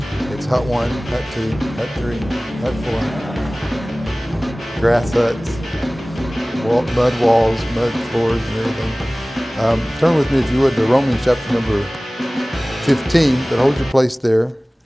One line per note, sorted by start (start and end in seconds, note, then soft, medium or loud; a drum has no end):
0.02 0.19 G1 medium
0.02 0.19 G2 medium
0.02 0.19 D3 loud
0.02 0.19 G3 loud
0.12 kick medium
0.19 0.37 G1 medium
0.19 0.36 G2 medium
0.19 0.36 D3 medium
0.19 snare loud
0.19 open hi-hat soft
0.38 0.54 G1 medium
0.38 0.54 G2 medium
0.38 0.54 D3 medium
0.55 0.72 G1 medium
0.55 0.72 G2 medium
0.55 0.72 D3 medium
0.55 kick loud
0.55 open hi-hat medium
0.74 0.90 G1 medium
0.74 0.90 G2 medium
0.74 0.90 D3 medium
0.74 0.90 G3 medium
0.82 kick medium
0.90 1.07 D2 medium
0.90 1.07 G2 medium
0.90 1.07 D3 medium
0.90 snare medium
0.90 open hi-hat soft
1.07 1.25 D2 medium
1.07 1.25 D3 medium
1.07 1.25 F#3 medium
1.07 1.25 A3 medium
1.07 1.24 D4 loud
1.07 kick loud
1.25 1.42 D2 medium
1.25 1.43 D3 medium
1.25 1.43 F#3 medium
1.25 1.43 A3 medium
1.25 1.42 D4 loud
1.25 open hi-hat medium
1.42 1.60 D2 medium
1.42 1.60 D3 medium
1.42 1.60 F#3 medium
1.42 1.58 A3 medium
1.52 kick medium
1.60 1.76 D2 medium
1.60 1.76 D3 medium
1.60 1.77 F#3 medium
1.60 1.76 A3 medium
1.60 snare loud
1.60 open hi-hat medium
1.77 1.94 D2 medium
1.77 1.94 D3 medium
1.77 1.95 F#3 loud
1.77 1.95 A3 medium
1.77 1.95 D4 medium
1.96 2.10 D2 medium
1.96 2.12 D3 medium
1.96 2.12 F#3 medium
1.96 2.11 A3 medium
1.96 kick loud
1.96 open hi-hat medium
2.10 2.27 D2 medium
2.10 2.29 D3 medium
2.10 2.29 F#3 medium
2.10 2.28 A3 medium
2.22 kick medium
2.28 2.46 A2 medium
2.28 2.47 D3 medium
2.28 snare medium
2.28 open hi-hat medium
2.32 2.48 F#3 medium
2.32 2.48 A3 loud
2.32 2.48 D4 medium
2.47 2.64 D2 medium
2.47 2.64 D3 medium
2.47 2.65 F#3 medium
2.47 2.64 A3 medium
2.66 2.81 D2 medium
2.66 2.81 D3 medium
2.66 2.82 F#3 medium
2.66 2.82 A3 medium
2.66 kick loud
2.66 open hi-hat medium
2.82 2.98 D2 medium
2.82 3.00 D3 medium
2.82 3.01 F#3 loud
2.82 3.00 D4 loud
2.86 3.01 A3 medium
2.92 kick medium
2.98 3.15 D2 medium
2.98 3.17 D3 medium
2.98 3.17 A3 medium
2.98 snare loud
2.98 open hi-hat medium
3.03 3.18 F#3 medium
3.16 3.34 D2 medium
3.16 3.35 F#3 medium
3.20 3.35 D3 medium
3.20 3.35 A3 medium
3.36 3.52 D2 medium
3.36 3.52 D3 medium
3.36 3.53 F#3 medium
3.36 3.53 A3 medium
3.36 kick loud
3.36 open hi-hat medium
3.53 3.70 D2 medium
3.53 3.71 D3 medium
3.53 3.71 F#3 medium
3.53 3.71 A3 medium
3.53 3.71 D4 loud
3.63 kick medium
3.71 3.87 A2 medium
3.71 3.87 D3 medium
3.71 3.88 F#3 medium
3.71 3.88 A3 medium
3.71 snare medium
3.71 open hi-hat soft
3.87 4.05 D2 medium
3.87 4.05 D3 medium
3.87 4.05 F#3 medium
3.87 4.05 A3 medium
4.06 4.21 C#2 medium
4.06 4.23 A2 medium
4.06 4.23 C#3 medium
4.06 4.23 E3 medium
4.06 4.24 A3 medium
4.06 kick loud
4.06 open hi-hat soft
4.21 4.38 C#2 medium
4.21 4.40 A2 medium
4.21 4.40 C#3 medium
4.21 4.40 E3 medium
4.33 kick medium
4.39 4.56 C#2 medium
4.39 4.57 A2 medium
4.39 4.58 C#3 medium
4.39 4.58 E3 medium
4.39 snare loud
4.39 open hi-hat medium
4.57 4.75 C#2 loud
4.57 4.75 A2 medium
4.57 4.76 C#3 medium
4.57 4.76 E3 medium
4.57 4.76 A3 loud
4.76 4.93 C#2 medium
4.76 4.92 A2 medium
4.76 4.93 C#3 medium
4.76 4.93 E3 medium
4.76 kick loud
4.76 open hi-hat medium
4.94 5.10 C#2 medium
4.94 5.10 A2 medium
4.94 5.10 C#3 medium
4.94 5.10 E3 medium
5.03 kick medium
5.11 5.28 G2 medium
5.11 5.28 A2 medium
5.11 5.29 C#3 loud
5.11 5.29 E3 loud
5.11 5.29 A3 loud
5.11 snare medium
5.11 open hi-hat soft
5.28 5.46 C#2 medium
5.28 5.45 A2 medium
5.28 5.45 C#3 medium
5.28 5.46 E3 medium
5.46 5.62 C#2 medium
5.46 5.62 A2 medium
5.46 5.63 C#3 medium
5.46 5.63 E3 medium
5.46 kick loud
5.46 open hi-hat medium
5.62 5.80 C#2 medium
5.62 5.80 A2 medium
5.62 5.81 C#3 medium
5.62 5.81 E3 medium
5.62 5.82 A3 loud
5.73 kick medium
5.81 5.97 C#2 medium
5.81 5.98 A2 medium
5.81 5.97 C#3 medium
5.81 5.98 E3 medium
5.81 snare loud
5.81 open hi-hat medium
5.98 6.16 C#2 medium
5.98 6.15 A2 medium
5.98 6.15 C#3 medium
5.98 6.15 E3 medium
6.16 6.34 C#2 medium
6.16 6.31 A2 medium
6.16 6.33 C#3 medium
6.16 6.33 E3 medium
6.16 kick loud
6.16 snare medium
6.32 6.51 C#2 medium
6.32 6.50 A2 medium
6.32 6.51 C#3 medium
6.32 6.51 E3 medium
6.32 6.52 A3 medium
6.36 snare medium
6.51 6.70 G2 medium
6.51 6.68 A2 medium
6.51 6.68 C#3 medium
6.51 6.68 E3 medium
6.51 snare medium
6.70 6.87 C#2 medium
6.70 6.86 A2 medium
6.70 6.86 C#3 medium
6.70 6.86 E3 medium
6.70 snare medium
6.87 7.15 D2 medium
6.87 7.06 D3 loud
6.87 7.06 F#3 medium
6.87 7.06 A3 medium
6.87 7.07 D4 loud
6.87 kick loud
6.87 crash loud
7.05 7.23 D3 medium
7.05 7.23 F#3 medium
7.05 7.24 A3 loud
7.05 7.24 D4 loud
7.05 open hi-hat medium
7.23 7.50 D2 medium
7.23 7.40 D3 medium
7.23 7.41 F#3 medium
7.23 7.41 A3 medium
7.23 7.42 D4 medium
7.23 snare loud
7.23 open hi-hat medium
7.41 7.58 D3 medium
7.41 7.59 F#3 medium
7.41 7.59 A3 medium
7.41 7.59 D4 medium
7.41 kick medium
7.41 open hi-hat medium
7.58 7.72 D2 medium
7.58 7.76 D3 medium
7.58 7.76 F#3 medium
7.58 7.77 A3 medium
7.58 7.77 D4 loud
7.58 kick loud
7.58 open hi-hat medium
7.76 7.89 D2 medium
7.76 7.93 D3 medium
7.76 7.93 F#3 medium
7.76 7.94 A3 medium
7.76 7.94 D4 medium
7.76 open hi-hat medium
7.94 8.07 D2 medium
7.94 8.11 D3 medium
7.94 8.11 F#3 medium
7.94 8.12 A3 medium
7.94 8.12 D4 medium
7.94 snare loud
7.94 open hi-hat medium
8.10 8.24 D2 medium
8.10 8.28 D3 medium
8.10 8.29 F#3 medium
8.10 8.29 A3 medium
8.10 8.29 D4 medium
8.10 open hi-hat medium
8.29 8.55 C2 medium
8.29 8.46 C3 loud
8.29 8.47 G3 medium
8.29 8.47 C4 medium
8.29 8.47 E4 loud
8.29 kick loud
8.29 open hi-hat medium
8.47 8.63 C3 medium
8.47 8.63 G3 loud
8.47 8.63 C4 medium
8.47 8.63 E4 loud
8.47 open hi-hat medium
8.64 8.91 C2 medium
8.64 8.81 C3 medium
8.64 8.81 G3 medium
8.64 8.82 C4 loud
8.64 8.82 E4 medium
8.64 snare loud
8.64 open hi-hat medium
8.82 9.00 C3 medium
8.82 9.00 G3 medium
8.82 9.00 C4 medium
8.82 9.01 E4 loud
8.82 kick medium
8.82 open hi-hat medium
9.00 9.26 C2 medium
9.00 9.17 C3 loud
9.00 9.17 G3 medium
9.00 9.18 C4 loud
9.00 9.18 E4 medium
9.00 kick loud
9.00 open hi-hat medium
9.18 9.34 C3 medium
9.18 9.35 G3 medium
9.18 9.35 C4 medium
9.18 9.35 E4 medium
9.18 open hi-hat medium
9.35 9.48 C2 medium
9.35 9.51 C3 medium
9.35 9.52 G3 loud
9.35 9.52 C4 loud
9.35 9.53 E4 loud
9.35 snare medium
9.35 open hi-hat medium
9.53 9.66 C2 medium
9.53 9.69 C3 medium
9.53 9.70 G3 medium
9.53 9.70 C4 medium
9.53 9.70 E4 medium
9.53 open hi-hat medium
9.70 9.97 D2 medium
9.70 9.88 D3 medium
9.70 9.89 F#3 loud
9.70 9.89 A3 loud
9.70 9.90 D4 loud
9.70 kick loud
9.70 open hi-hat medium
9.88 10.05 D3 medium
9.88 10.07 F#3 medium
9.88 10.06 A3 loud
9.88 10.07 D4 medium
9.88 open hi-hat medium
10.05 10.32 D2 medium
10.05 10.24 D3 medium
10.05 10.25 F#3 medium
10.05 10.25 A3 medium
10.05 10.25 D4 loud
10.05 snare loud
10.05 open hi-hat medium
10.24 10.41 D3 medium
10.24 10.41 F#3 medium
10.24 10.42 A3 medium
10.24 10.43 D4 medium
10.24 kick medium
10.24 open hi-hat soft
10.41 10.54 D2 medium
10.41 10.59 D3 medium
10.41 10.59 F#3 medium
10.41 10.59 A3 loud
10.41 10.60 D4 loud
10.41 kick loud
10.41 open hi-hat medium
10.59 10.72 D2 medium
10.59 10.77 D3 medium
10.59 10.77 F#3 medium
10.59 10.78 A3 medium
10.59 10.78 D4 medium
10.59 open hi-hat medium
10.77 10.90 D2 medium
10.77 10.93 D3 medium
10.77 10.94 F#3 medium
10.77 10.94 A3 medium
10.77 10.94 D4 loud
10.77 snare loud
10.77 open hi-hat medium
10.94 11.08 D2 medium
10.94 11.11 D3 medium
10.94 11.11 F#3 medium
10.94 11.11 A3 medium
10.94 11.11 D4 medium
10.94 open hi-hat medium
11.12 11.39 B1 medium
11.12 11.29 B2 medium
11.12 11.29 F#3 medium
11.12 11.30 B3 loud
11.12 11.30 D4 loud
11.12 kick loud
11.12 open hi-hat medium
11.30 11.46 B2 medium
11.30 11.46 F#3 medium
11.30 11.47 B3 medium
11.30 11.47 D4 loud
11.30 open hi-hat medium
11.47 11.74 B1 medium
11.47 11.64 B2 medium
11.47 11.64 F#3 medium
11.47 11.65 B3 medium
11.47 11.65 D4 loud
11.47 snare loud
11.47 open hi-hat medium
11.65 11.82 B2 medium
11.65 11.83 F#3 medium
11.65 11.83 B3 medium
11.65 11.83 D4 medium
11.65 kick medium
11.65 open hi-hat medium
11.83 11.99 B2 medium
11.83 12.00 F#3 medium
11.83 12.01 B3 loud
11.83 12.01 D4 loud
12.01 12.18 B2 medium
12.01 12.18 F#3 medium
12.01 12.19 B3 medium
12.01 12.19 D4 medium
12.19 12.36 B2 medium
12.19 12.36 F#3 medium
12.19 12.36 B3 medium
12.19 12.37 D4 loud
12.19 snare soft
12.37 12.53 B2 medium
12.37 12.53 F#3 medium
12.37 12.53 B3 medium
12.37 12.53 D4 medium
12.37 snare medium
12.53 12.66 A1 loud
12.53 12.70 A2 medium
12.53 12.71 E3 medium
12.53 12.71 A3 loud
12.53 12.71 C#4 loud
12.53 12.72 E4 medium
12.53 kick loud
12.53 crash loud
12.69 12.83 A1 medium
12.69 12.87 A2 medium
12.69 12.88 E3 medium
12.69 12.88 A3 medium
12.69 12.88 C#4 medium
12.69 12.89 E4 loud
12.86 13.00 D2 medium
12.86 13.05 A2 loud
12.86 13.05 E3 loud
12.86 13.05 A3 medium
12.86 13.05 C#4 loud
12.86 13.05 E4 loud
12.86 snare loud
12.86 open hi-hat medium
13.04 13.19 E1 medium
13.04 13.21 E2 loud
13.04 13.21 B2 medium
13.04 13.23 E3 medium
13.04 13.23 G3 medium
13.04 13.23 B3 medium
13.04 13.24 E4 loud
13.04 kick loud
13.21 13.49 E1 medium
13.21 13.39 E2 loud
13.21 13.40 B2 medium
13.21 13.40 E3 medium
13.21 13.41 G3 medium
13.21 13.41 B3 loud
13.21 13.41 E4 loud
13.21 open hi-hat medium
13.41 13.56 E2 medium
13.41 13.56 B2 medium
13.41 13.57 E3 medium
13.41 13.57 G3 medium
13.41 13.58 B3 medium
13.41 13.57 E4 medium
13.57 13.71 D2 medium
13.57 13.74 E2 medium
13.57 13.74 B2 loud
13.57 13.75 E3 loud
13.57 13.75 G3 loud
13.57 13.75 B3 loud
13.57 13.75 E4 loud
13.57 snare loud
13.57 open hi-hat medium
13.76 13.90 C2 medium
13.76 13.92 C3 medium
13.76 13.92 E3 medium
13.76 13.92 G3 loud
13.76 13.92 C4 loud
13.76 13.92 E4 loud
13.76 kick loud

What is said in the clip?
It's hut one, hut two, hut three, hut four, grass huts, wall, mud walls, mud floors, and everything. Um, turn with me, if you would, to Romans chapter number 15, but hold your place there,